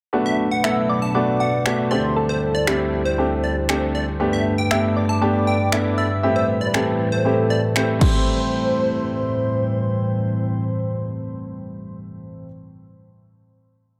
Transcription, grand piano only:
0.13 A3 B3 D4 F#4
0.64 A3 B3 D4 E4
1.15 A3 B3 D4 F#4
1.65 A3 B3 D4 F#4
1.91 A3 C4 D4 G4
2.67 A3 C4 D4 E4
3.18 A3 C4 D4 G4
3.69 A3 C4 D4 G4
4.20 A3 B3 D4 G4
4.71 A3 B3 D4 G4
5.21 A3 B3 D4 G4
5.72 A3 B3 D4 E4
6.23 A3 C4 E4 G4
6.74 A3 C4 E4 G4
7.25 A3 C4 E4 G4
7.76 A3 C4 E4 G4
7.99 A3 C4 E4
8.03 G4

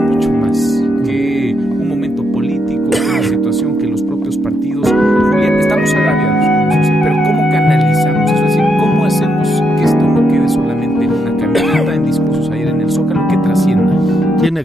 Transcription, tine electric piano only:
Already playing: A#3 C#4 D#4 G4
4.83 G#3 B3 D#4 F#4
9.83 A#3 C#4 D#4

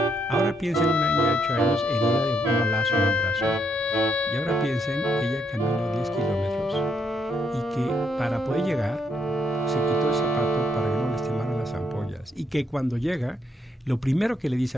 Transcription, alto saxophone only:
0.32 G4
0.75 F4
1.17 F4
1.58 F4
2.01 F4
2.44 E4
2.92 E4
3.41 E4
3.93 E4
4.48 F4
5.04 F4
5.59 F4
6.15 F4
6.73 F4
7.30 F4
7.88 F4
8.49 F4
9.08 F4

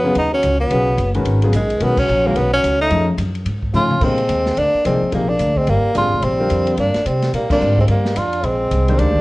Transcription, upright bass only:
Already playing: F2
0.15 D#2
0.44 C#2
0.71 B1
0.97 F#1
1.25 G#1
1.53 A#1
1.81 B1
2.09 A#1
2.36 B1
2.64 C#2
2.91 F2
3.18 F#2
3.45 G#2
3.74 A2
4.01 A#2
4.29 D#2
4.57 D2
4.74 muted upright bass stroke
4.85 C2
5.01 muted upright bass stroke
5.12 A#1
5.40 D2
5.68 G1
5.95 A1
6.04 G#1
6.14 F1
6.23 A#1
6.51 F2
6.78 G2
6.95 muted upright bass stroke
7.06 C3
7.33 A#2
7.61 G#2
7.88 G2
8.16 F2
8.44 A#1
8.71 C2
9.00 D2

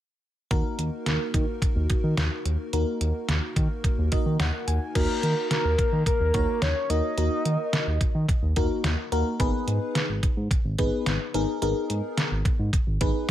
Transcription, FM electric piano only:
0.51 A#3 D#4 F#4 A#4
2.73 A#3 D#4 F#4 A#4
4.12 A#3 D#4 F#4 A#4 D#5
4.40 F#5
4.67 G#5
4.95 A#3 D#4 F#4 A#4
6.34 A#3 D#4 F#4 C#5
6.90 A#3 D#4 F#4 A#4
7.18 A#3 D#4 F#4 A#4
8.57 A#3 D#4 F#4 A#4
9.12 A#3 D#4 F#4 A#4
9.40 B3 D#4 G#4 B4
10.79 B3 D#4 G#4 B4
11.34 B3 D#4 G#4 A#4
11.62 B3 D#4 G#4 A#4
13.01 B3 D#4 G#4 B4

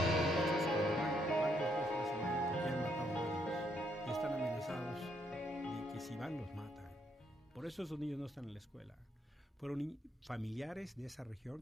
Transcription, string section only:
Already playing: D#4 G#4 C5 F5
4.70 F3 C#4 F4
7.19 A#3 D#4 D#5

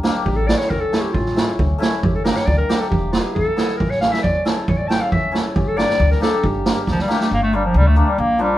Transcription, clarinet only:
0.25 G4
0.36 A4
0.48 D5
0.58 C#5
0.70 A#4
0.80 A4
1.01 G4
1.13 F4
2.04 G4
2.15 A4
2.24 A#4
2.36 C#5
2.47 D5
2.58 A#4
2.80 A4
2.90 G4
3.13 F4
3.23 G4
3.34 A4
3.77 A#4
3.90 C#5
4.01 F5
4.12 E5
4.23 D5
4.68 C#5
4.78 D5
4.88 G5 A5
5.01 F5
5.12 E5
5.55 G4
5.68 A4
5.78 D5
6.11 A#4
6.23 A4
6.46 G4
6.91 F3
7.01 G3
7.11 A3
7.33 A#3
7.43 A3
7.55 G3
7.65 F3
7.77 G3
7.87 A3
7.98 A3
8.09 G3
8.19 A#3
8.42 G3

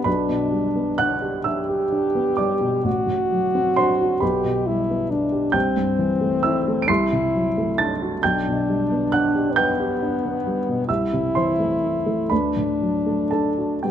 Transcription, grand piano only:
0.04 B1 B4 B5
0.29 B2
0.52 G3
0.75 B3
0.98 D4 F#5 F#6
1.22 G4
1.44 D4 E5 E6
1.69 G4
1.92 D4
2.15 B3
2.37 G3 D5 D6
2.61 B2
2.84 A1
3.07 A2
3.31 F#3
3.55 C4
3.76 D4 C5 C6
4.01 F#4
4.20 B1 B4 B5
4.44 B2
4.68 G3
4.90 B3
5.11 D4
5.32 G4
5.52 C2 G5 G6
5.77 G2
5.99 E3
6.21 A3
6.43 E4 E5 E6
6.68 A3
6.82 D7
6.88 C2 C6 C7
7.12 C3
7.35 F#3
7.58 A3
7.78 D4 A5 A6
8.02 F#4
8.23 B1 G5 G6
8.48 B2
8.69 G3
8.91 B3
9.12 D4 F#5 F#6
9.35 G4
9.56 B4 G5 G6
9.80 G4
10.02 D4
10.25 B3
10.47 G3
10.69 B2
10.89 C2 E5 E6
11.13 C3
11.35 E3 C5 C6
11.60 A3
11.84 E4
12.06 A3
12.30 D2 B4 B5
12.57 A2
12.82 F#3
13.06 A3
13.31 D4 A4 A5
13.58 F#4
13.83 G2 G4 G5

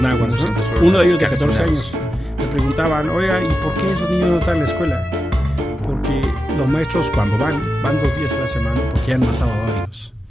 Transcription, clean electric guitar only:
0.11 A3 D4 F4 A4
0.56 A3 C#4 E4 A4
1.02 A3 C#4 E4 A4
1.48 A3 C#4 E4 A4
1.93 A3 C#4 E4 A4
2.38 A3 C#4 E4 A4
2.84 A3 C#4 E4 A4
3.30 A3 C#4 E4 A4
3.76 A3 C#4 E4 A4
4.21 A3 D4 F4 A4
4.67 A3 D4 F4 A4
5.12 A3 D4 F4 A4
5.58 A3 D4 F4 A4
6.04 A#3 D4 G4 A#4
6.49 A#3 D4 G4 A#4
6.94 A#3 D4 G4 A#4
7.40 A#3 D4 G4 A#4
7.85 A3 C#4 E4 A4
8.31 A3 C#4 E4 A4
8.76 A3 C#4 E4 A4
9.22 A3 C#4 E4 A4
9.67 F3 A3 D4 F4

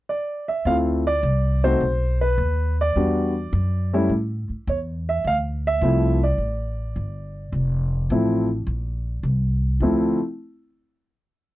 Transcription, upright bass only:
0.65 D2
1.23 C2
1.81 B1
2.38 D#2
2.96 E2
3.53 F#2
4.09 A2
4.49 muted upright bass stroke
4.67 E2
5.24 D2
5.81 C2
6.38 A1
6.96 G1
7.52 F1
8.10 A1
8.67 A#1
9.23 C2
9.80 D2

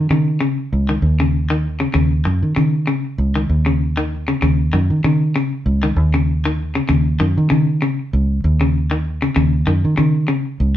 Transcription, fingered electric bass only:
0.10 D#3
0.72 C#2
1.02 D#2
1.95 D#2
2.26 F#2
2.42 D#3
2.57 D#3
3.18 C#2
3.49 D#2
4.42 D#2
4.73 F#2
4.90 D#3
5.04 D#3
5.66 C#2
5.96 D#2
6.89 D#2
7.20 F#2
7.38 D#3
7.52 D#3
8.13 C#2
8.44 D#2
9.36 D#2
9.67 F#2
9.85 D#3
9.98 D#3
10.60 C#2

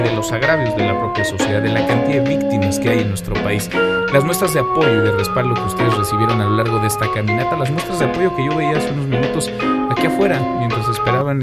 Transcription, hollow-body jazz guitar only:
0.79 G#3 B3 F4
1.89 G#3 B3 F4
2.86 G#3 B3 F4
3.35 G#3 B3 F4
3.73 F#3 C#4 E4 A#4
4.83 F#3 C#4 E4 A#4
5.79 F#3 C#4 E4 A#4
8.00 G#3 B3 F4
8.75 G#3 B3 F4
9.12 G#3 B3 F4
9.62 F#3 C4 D#4
9.98 F#3 C4 D#4

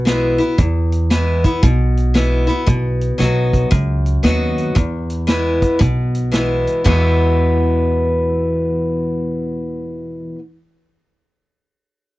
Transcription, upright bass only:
Already playing: B1
0.58 E2
1.63 B1
2.67 B1
3.19 B1
3.72 C#2
4.24 D#2
4.76 E2
5.81 B1
6.85 E2

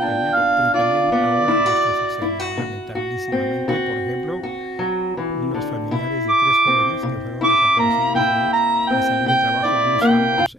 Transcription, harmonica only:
0.00 G5
0.35 F5
0.74 D5
1.11 D5
6.29 D6
7.43 D6
7.79 A#5
8.15 G5
8.53 A#5
8.89 G5
9.27 G5
9.65 D5
10.01 G5

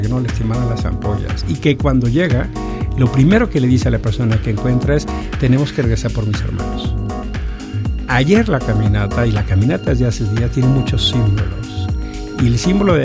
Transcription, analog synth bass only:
0.03 G#1
0.29 G#2
0.54 G#1
1.04 D#2
1.18 G#1
1.43 F#2
2.05 F#1
2.31 F#2
2.56 F#1
2.81 F#2
3.06 F#1
3.20 F#1
3.70 F#2
4.07 F#1
4.32 F#2
4.57 F#1
5.08 C#2
5.21 F#1
5.33 F#1
6.09 G#1
6.34 G#2
6.59 G#1
6.84 G#2
7.10 G#1
7.23 G#1
7.73 G#2
8.10 G#1
8.36 G#2
8.61 G#1
9.11 D#2
9.25 G#1
9.50 F#2
10.12 F#1
10.37 F#2
10.62 F#1
10.88 F#2
11.13 F#1
11.26 F#1
11.77 F#2
12.14 F#1
12.39 F#2
12.64 F#1

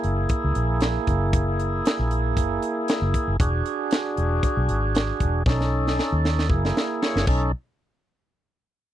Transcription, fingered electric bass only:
0.04 F#1
0.44 C#2
0.56 A#1
1.07 F#1
1.99 A#1
2.37 F#1
3.02 F#1
3.28 F#1
3.40 E1
4.18 E1
4.57 B1
4.69 G#1
5.20 E1
5.46 B1
6.12 D#2
6.50 F#1
7.16 F#1
7.27 B1

